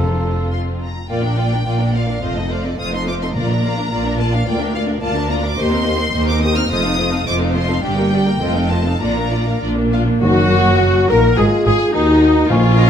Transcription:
Already playing: F1 F2 C4 F4 A4 C5
0.52 C6
0.83 A#5
1.09 A#1 A#2 A#3 F4 D5 F5 G5
1.23 D4 A#4 D5
1.38 A#3 F4 D5 F5
1.52 D4 A#4 D5
1.66 A#1 A#2 A#3 F4 D5 F5
1.80 D4 A#4 D5
1.95 A#3 F4 D5 F5
2.08 D4 A#4 D5
2.22 F1 F2 A3 F4 C5 D#5 F5
2.37 C4 D#4 A4 D#5
2.50 A3 F4 C5 D5 F5
2.64 C4 D#4 A4 D#5
2.78 F1 F2 A3 F4 C5 F5 D#6
2.93 C4 D#4 A4 D#5 C6
3.06 A3 F4 C5 F5 D6
3.21 C4 D#4 A4 D#5 C6
3.34 A#1 A#2 A#3 F4 D5 F5 A#5
3.49 D4 A#4 D5
3.63 A#3 F4 D5 F5
3.77 D4 A#4 D5
3.91 A#1 A#2 A#3 F4 D5 F5
4.05 D4 A#4 D5
4.18 A#3 F4 D5 F5 A5
4.33 D4 A#4 D5 F5
4.46 D2 A#3 F4 D5 F5 G5
4.59 D4 A#4 D5
4.74 A#3 F4 D5 F5
4.88 D4 A#4 D5
5.01 D2 A#3 F4 D5 F5 A5
5.15 D4 A#4 D5
5.30 A#3 F4 D5 F5 A#5
5.43 D4 A#4 D5 D6
5.58 D#2 A#3 G4 C5 D#5 C6
5.72 C4 D#4 A#4 C5
5.85 A#3 G4 C5 D#5
5.98 C4 D#4 A#4 C5
6.12 D#2 A#3 G4 C5 D#5
6.27 C4 D#4 A#4 C5 D6
6.41 A#3 G4 C5 D#5 D#6
6.55 C4 D#4 A#4 C5 F6
6.70 F1 F2 A3 F4 C5 D#5 D#6
6.84 C4 D#4 A4 F5
6.98 A3 F4 C5 D#5
7.12 C4 D#4 A4 F5
7.26 F1 F2 A3 F4 C5 D#5 D6
7.40 C4 D#4 A4 F5
7.54 A3 F4 C5 D#5 C6
7.69 C4 D#4 A4 F5
7.83 G1 G2 G3 D4 G4 D5 G5
7.98 A#3 G4 A#4 G5
8.13 G3 D4 G4 D5
8.27 A#3 G4 A#4 G5
8.41 F1 F2 A3 F4 C5 D#5
8.56 C4 D#4 A4 F5
8.70 A3 F4 C5 D#5 A5
8.86 C4 D#4 A4 F5
9.01 A#1 A#2 D4 F4 D5 A#5
9.16 A#3 D4 A#4 F5
9.31 D4 F4 D5
9.47 A#3 D4 A#4 F5
9.61 A#1 A#2 D4 F4 D5
9.77 A#3 D4
9.92 D4 F4 F5
10.08 A#3 D4
10.22 F#1 F#2 D#3 F#3 D#4 F#4
10.50 A#3
10.80 F#4
11.08 A#1 A#2 A#3 D#4 A#4
11.36 G#1 G#2 G#3 F4 G#4
11.65 G#1 G#2 G#3 G#4
11.93 D#2 D#3 D#4 F#4
12.49 A#1 A#2 F3 A#3 F4 F5 G#5 C#6
12.75 C#4 D#5 F5 A#5 C#6

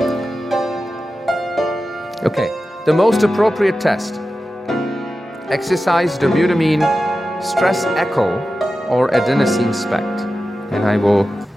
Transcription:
Already playing: A#2 A3 C4
0.01 D5
0.51 C5 D5 G5
1.28 F5
1.57 F4 A4 D5
2.37 C5
2.90 D#4 F#4 B4
3.11 G#2 G#3 B3 F#4
4.68 C#3 A3 B3 E4 F4
5.48 G4
5.67 A4
5.87 B4
6.07 C#5
6.20 F#2 F3
6.28 G#3 A#3
6.80 C#5 F5 G#5
7.57 C3 F#3 A#3 F5
7.83 F4 A#4 C#5
8.61 D#5
9.14 A#4 C5 F5
9.35 G#2 F#3
9.41 A#3 C4
9.46 F4
10.72 G#3 C4 D4 F#4

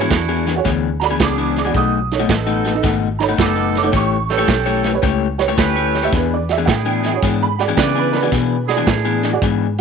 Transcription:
Already playing: D4 E4 F#4 B4
0.01 E3 B3 D4 G#4
0.11 E2, kick, snare, closed hi-hat
0.29 E3 B3 D4 G#4
0.46 E3 B3 D4 G#4 B4, snare, closed hi-hat
0.56 F#4 G#4 C#5, muted clean electric guitar stroke
0.65 D2 E3 B3 D4 G#4, kick, snare, closed hi-hat
1.00 F#4 G#4 D5 A#5, snare, closed hi-hat
1.05 B5
1.10 E3 B3 D4 G#4
1.19 C#2 E3 B3 D4 E4 G#4 D6, kick, snare, closed hi-hat
1.38 E3 B3 D4 G#4
1.55 G#4 D5 D6, snare, closed hi-hat
1.65 E3 B3 D4 F#4 G#4 D5
1.74 B1 B2 A3 D#4 F#4 D#6, kick, closed hi-hat
2.11 D#4 A4 C#5, snare, closed hi-hat
2.19 B2 A3 D#4 F#4
2.28 A1 B3 D#4 A4, kick, snare, closed hi-hat
2.47 B2 A3 D#4 F#4
2.64 B2 A3 D#4 F#4 A4 B4, snare, closed hi-hat
2.74 D#4 A4 D#5, muted clean electric guitar stroke
2.83 G#1 B2 A3 D#4 F#4, kick, snare, closed hi-hat
3.19 D#4 A4 C#5 A#5, snare, closed hi-hat
3.23 B5
3.29 B2 A3 D#4 F#4
3.37 F#1 B2 A3 B3 D#4 F#4 A4, kick, snare, closed hi-hat
3.41 D6
3.55 B2 A3 D#4 F#4
3.75 A4 C#5 D6, snare, closed hi-hat
3.83 B2 A3 D#4 F#4 A4 C#5
3.92 A1 A3 E4 G4 C#5, kick, snare, closed hi-hat
3.97 C#6
4.29 C#4 G4 A4 B4 C#5, snare, closed hi-hat
4.38 A3 E4 G4 C#5
4.48 B1, kick, snare, closed hi-hat
4.66 A3 E4 G4 C#5
4.83 A3 E4 G4 B4 C#5, snare, closed hi-hat
4.93 G4 B4 C#5, muted clean electric guitar stroke
5.02 C#2 A3 E4 G4 C#5, kick, closed hi-hat
5.38 G4 B4 C#5, snare, closed hi-hat
5.48 A3 E4 G4 C#5
5.57 D2 A3 C#4 E4 G4 B4 C#5, kick, snare, closed hi-hat
5.76 A3 E4 G4 C#5
5.93 B4 C#5, snare, closed hi-hat
6.03 A3 E4 G4 B4 C#5 E5
6.12 E2 E3 B3 D4 G#4 B4, kick, snare, closed hi-hat
6.34 D5
6.49 F#4 G#4 D5 E5, snare, closed hi-hat
6.58 E3 B3 D4 G#4
6.66 A2 D4 E4 G#4 F#5, kick, snare, closed hi-hat
6.71 G5
6.86 E3 B3 D4 G#4
7.03 E3 B3 D4 G#4 E5, snare, closed hi-hat
7.13 F#4 G#4 C#5, muted clean electric guitar stroke
7.22 G#2 E3 B3 D4 G#4, kick, snare, closed hi-hat
7.42 B5
7.58 F#4 G#4 D5 G5, snare, closed hi-hat
7.68 E3 B3 D4 G#4
7.76 C#3 E3 B3 D4 E4 G#4 B4 D5, kick, snare, closed hi-hat
7.95 E3 B3 D4 G#4 B4
8.12 G#4 A#4 D5, snare, closed hi-hat
8.17 B4
8.22 E3 B3 D4 F#4 G#4 D5
8.31 B2 E3 B3 D4 G#4, kick, snare, closed hi-hat
8.67 D4 E4 F#4 G#4 D5, snare, closed hi-hat
8.77 E3 B3 D4 G#4
8.87 A2, kick, snare, closed hi-hat
9.05 E3 B3 D4 G#4
9.23 E3 B3 D4 G#4 D5, snare, closed hi-hat
9.33 F#4 G#4 D5, muted clean electric guitar stroke
9.42 G#2 E3 B3 D4 G#4, kick, closed hi-hat

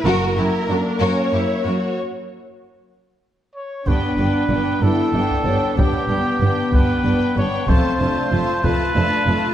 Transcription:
0.05 F#1 F#2 A#3 F#4 A#4
0.37 F#2 E4 G4
0.69 F#2 D4 F#4 A#4
1.00 F#2 C#4 F#4 A#4 C#5
1.33 F#2 E4 G4
1.64 F#2 F#4 A#4
3.56 C#5
3.87 G1 G2 B3 D4 B4 G5, taiko
4.18 G1 G2 B3 D4 G5
4.50 G1 G2 B3 D4 G5
4.81 G1 G2 B3 D4 E4 A4 G5
5.13 G1 G2 B3 D4 G5
5.31 taiko
5.45 G1 G2 B3 D4 C#5 G5
5.77 G1 G2 B3 D4 G4 G5, taiko
6.08 G1 G2 B3 D4 G5
6.41 G1 G2 B3 D4 G5
6.72 G1 G2 B3 D4 B4 G5, taiko
7.04 G1 G2 B3 D4 G5
7.36 G1 G2 B3 D4 C#5 G5
7.68 F1 F2 A3 C4 F4 C5 A5, taiko
7.98 F1 F2 A3 D4 F4 A5
8.30 F1 F2 A3 F4 A5
8.62 F1 F2 A3 F4 B4 A5, taiko
8.94 F1 F2 A3 D4 F4 A5
9.26 F1 F2 A3 F4 A5

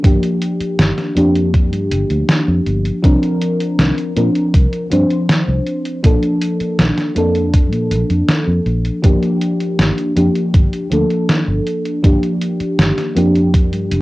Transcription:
0.03 G1 F3 A#3 D4 G4, kick, closed hi-hat
0.23 closed hi-hat
0.42 closed hi-hat
0.60 muted fingered electric bass stroke, closed hi-hat
0.79 G1, snare, closed hi-hat
0.98 snare, closed hi-hat
1.15 F2 F3 A#3 D4 G4, closed hi-hat
1.35 closed hi-hat
1.54 kick, closed hi-hat
1.73 G2, closed hi-hat
1.92 G1, closed hi-hat
2.10 D2, closed hi-hat
2.29 snare, closed hi-hat
2.48 F2
2.67 G1, closed hi-hat
2.85 closed hi-hat
3.03 C2 F3 C4 D4 A#4, kick, closed hi-hat
3.23 closed hi-hat
3.42 closed hi-hat
3.61 closed hi-hat
3.79 C2, snare, closed hi-hat
3.98 closed hi-hat
4.16 A#2 F3 C4 D4 A#4, closed hi-hat
4.35 closed hi-hat
4.54 C2, kick, closed hi-hat
4.73 closed hi-hat
4.90 G2 F3 C4 D4 C5, closed hi-hat
5.10 closed hi-hat
5.29 snare, closed hi-hat
5.48 C2
5.66 closed hi-hat
5.85 closed hi-hat
6.03 A#1 F3 A#3 D4 A4, kick, closed hi-hat
6.23 closed hi-hat
6.41 closed hi-hat
6.60 muted fingered electric bass stroke, closed hi-hat
6.79 A#1, snare, closed hi-hat
6.98 snare, closed hi-hat
7.15 F2 F3 A#3 D4 A4, closed hi-hat
7.35 closed hi-hat
7.54 kick, closed hi-hat
7.73 A#2, closed hi-hat
7.91 A#1, closed hi-hat
8.10 F2, closed hi-hat
8.29 snare, closed hi-hat
8.48 F2
8.66 A#1, closed hi-hat
8.85 closed hi-hat
9.02 G1 F3 A#3 D4 G4, kick, closed hi-hat
9.23 closed hi-hat
9.41 closed hi-hat
9.60 closed hi-hat
9.79 G1, snare, closed hi-hat
9.98 closed hi-hat
10.16 F2 F3 A#3 D4 G4, closed hi-hat
10.35 closed hi-hat
10.54 G1, kick, closed hi-hat
10.73 closed hi-hat
10.90 D2 F3 A#3 D4 A4, closed hi-hat
11.10 closed hi-hat
11.29 snare, closed hi-hat
11.48 G1
11.67 closed hi-hat
11.85 closed hi-hat
12.03 G1 F3 A#3 D4 G4, kick, closed hi-hat
12.23 closed hi-hat
12.42 closed hi-hat
12.60 muted fingered electric bass stroke, closed hi-hat
12.79 G1, snare, closed hi-hat
12.98 snare, closed hi-hat
13.15 F2 F3 A#3 D4 G4, closed hi-hat
13.35 closed hi-hat
13.54 kick, closed hi-hat
13.73 G2, closed hi-hat
13.91 G1, closed hi-hat

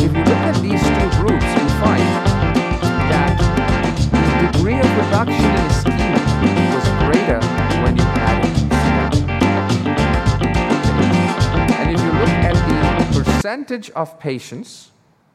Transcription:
Already playing: F1
0.00 D3
0.15 A#3 D4 G4
0.25 G2 F3 G3 A#3 C4 D4 F4 A4, snare, closed hi-hat, high conga, shekere
0.29 G4
0.43 G3
0.54 F3, closed hi-hat, high conga, shekere
0.70 D3 A#3 D4 G4, low conga
0.81 D2 D3 F3 G3 A#3 C4 F4 A4, closed hi-hat, low conga, shekere
0.85 D4 G4
1.00 kick, closed hi-hat
1.12 G1, kick, closed hi-hat, high conga, shekere
1.28 F3 A#3 D4 G4, high conga
1.40 F3 A#3 D4 G4, kick, closed hi-hat, shekere
1.54 D3 G3 C4 F4 A4, snare, closed hi-hat
1.68 D2, closed hi-hat, high conga, shekere
1.84 G2 F3 A#3 D4 G4, snare, high conga
1.97 F3 A#3 D4 G4, snare, open hi-hat, low conga, shekere
2.13 G3 C4 F4 A4, closed hi-hat
2.25 G1 G3, closed hi-hat, high conga, shekere
2.42 E3 A#3 D4 G4, kick
2.55 F3 D4 G4 D5, muted clean electric guitar stroke, snare, closed hi-hat, high conga, shekere
2.71 kick, snare
2.82 F3 G3 C4 F4 A4 F5, muted fingered electric bass stroke, closed hi-hat, high conga, shekere
2.98 G1 A#3 D4 G4, high conga, low conga
3.11 E3 F3 D4 G4 A5, muted clean electric guitar stroke, closed hi-hat, low conga, shekere
3.27 G1, kick, closed hi-hat
3.39 G1 F3 G3 C4 F4 A4, kick, closed hi-hat, high conga, shekere
3.57 A#3 D4 G4, high conga
3.68 F3 G3 A#3 D4 G4, kick, snare, closed hi-hat
3.72 shekere
3.83 E3, snare, closed hi-hat
3.97 D2, closed hi-hat, high conga, shekere
4.12 D2 G3 A#3 C4 D4 F4 G4 A4, snare, high conga
4.25 F3 A#3 D4 G4, closed hi-hat, high conga, low conga, shekere
4.53 F1 D3, closed hi-hat, high conga
4.57 shekere
4.71 A#3 D4 G4
4.82 G2 F3 G3 A#3 C4 D4 F4 G4 A4, snare, closed hi-hat, high conga, shekere
5.00 G3, snare
5.12 F3, closed hi-hat, high conga, shekere
5.27 D3 A#3 D4 G4
5.39 D2 D3 F3 G3 A#3 C4 D4 F4, closed hi-hat
5.43 G4 A4, low conga, shekere
5.57 kick, snare, closed hi-hat
5.69 G1, kick, closed hi-hat, high conga, shekere
5.86 F3 A#3 G4, high conga
5.98 F3 A#3 D4 G4, kick, snare, closed hi-hat, shekere
6.13 D3 G3 C4 F4 A4, snare, closed hi-hat
6.26 D2, closed hi-hat, high conga, shekere
6.41 G2 F3 A#3 D4 G4, snare, high conga
6.56 F3 A#3 D4 G4, open hi-hat, high conga, low conga, shekere
6.69 G3 C4 F4 A4, closed hi-hat
6.83 G1 G3, closed hi-hat, high conga, shekere
7.00 E3 A#3 D4 G4, kick
7.12 F3 A#3 D4 G4, snare, closed hi-hat, high conga, shekere
7.29 kick, high conga
7.40 F3 G3 C4 F4 A4, muted fingered electric bass stroke, snare, closed hi-hat, high conga, shekere
7.57 G1 A#3 D4 G4, low conga
7.69 E3 F3 A#3 D4 G4, closed hi-hat, low conga, shekere
7.85 G1, kick, closed hi-hat, low conga
7.98 G1 F3 G3 C4 F4 A4, kick, closed hi-hat, high conga, shekere
8.14 A#3 D4 G4, high conga
8.26 F3 G3 D4 G4, muted clean electric guitar stroke, kick, closed hi-hat, shekere
8.43 E3, snare, closed hi-hat
8.55 D2, closed hi-hat, high conga, shekere
8.71 D2 G3 A#3 C4 D4 F4 G4 A4, snare, high conga
8.83 A#3 D4 G4, muted clean electric guitar stroke, closed hi-hat, high conga, low conga, shekere
9.12 F1 D3, closed hi-hat, high conga, shekere
9.28 A#3 D4 G4
9.41 G2 F3 G3 A#3 C4 D4 F4 G4 A4, snare, closed hi-hat, high conga, shekere
9.57 G3
9.69 F3, snare, closed hi-hat, high conga, shekere
9.86 D3 A#3 D4 G4, high conga
9.96 D2 D3 F3 G3 A#3 C4 D4 F4 G4 A4, closed hi-hat, low conga, shekere
10.13 kick, closed hi-hat
10.26 G1, kick, closed hi-hat, high conga, shekere
10.41 F3 A#3 D4 G4, high conga
10.54 F3 A#3 D4 G4, kick, snare, closed hi-hat, shekere
10.68 D3 G3 C4 F4 A4, snare, closed hi-hat
10.83 D2, closed hi-hat, high conga, shekere
10.98 G2 F3 A#3 D4 G4, snare, high conga
11.11 F3 A#3 D4 G4, open hi-hat, low conga, shekere
11.26 G3 C4 F4 A4, closed hi-hat
11.38 G1, muted clean electric guitar stroke, closed hi-hat, high conga, shekere
11.54 E3 D4 G4, kick
11.58 A#3
11.68 A#3 D4 G4, muted clean electric guitar stroke, snare, closed hi-hat, high conga, shekere
11.85 kick
11.95 F3 G3 C4 F4 A4, muted fingered electric bass stroke, closed hi-hat, high conga, shekere
12.12 G1 A#3 D4 G4
12.24 E3 F3 A#3 G4, closed hi-hat, low conga, shekere
12.28 D4
12.42 G1, kick, closed hi-hat
12.52 G1 F3 G3 C4 F4 A4, kick, closed hi-hat, high conga
12.56 shekere
12.70 A#3 D4, muted clean electric guitar stroke, high conga
12.81 F3 G3 A#3 D4 G4, kick, closed hi-hat, shekere
12.97 E3, snare, closed hi-hat
13.10 D2, closed hi-hat, high conga, shekere
13.26 D2 G3 A#3 C4 D4 F4 G4 A4, snare, high conga

